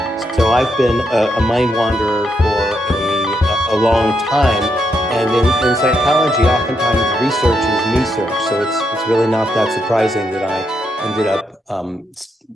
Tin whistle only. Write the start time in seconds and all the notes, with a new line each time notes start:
0.39 C#6
0.57 D6
0.73 C#6
0.87 C#6
1.06 A5
1.23 C#6
1.39 B5
1.52 A5
1.58 B5
1.74 C#6
1.91 B5
2.26 G#5
2.41 A5
2.72 D6
2.77 C#6
2.93 D6
3.27 B5
3.43 C#6
3.69 C#6
3.77 B5
3.92 G#5
4.28 B5
4.44 C#6
4.61 D6
4.78 C#6
4.93 C#6
5.11 A5
5.28 C#6
5.43 D6
5.62 F#6
5.79 E6
5.93 D6
6.28 E6
6.44 C#6
6.79 C#6
6.95 C#6
7.14 A5
7.30 B5
7.48 B5
7.53 A5
8.32 C#6
8.46 E6
8.60 F#6
8.64 E6
8.80 C#6
8.96 B5
9.14 A5
9.32 B5
9.48 C#6
9.66 A5
9.82 A5
9.98 F#5
10.33 F#5
10.48 A5
10.68 B5
10.85 C#6
10.99 D6
11.19 E6
11.34 D6